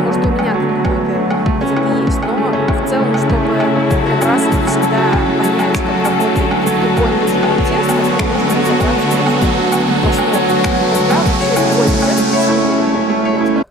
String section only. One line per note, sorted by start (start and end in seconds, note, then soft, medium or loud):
0.00 1.46 D3 medium
0.00 2.44 B3 medium
0.00 2.44 F#4 medium
0.00 1.46 A4 medium
1.46 6.36 C#3 medium
1.65 3.91 A3 medium
2.24 7.34 E4 medium
2.57 12.48 A4 medium
4.15 6.36 F#3 medium
6.36 11.26 D3 medium
6.51 12.07 B3 medium
6.99 12.06 F#4 medium
11.26 12.48 C#3 medium
11.68 12.48 A3 medium
12.36 12.49 E4 medium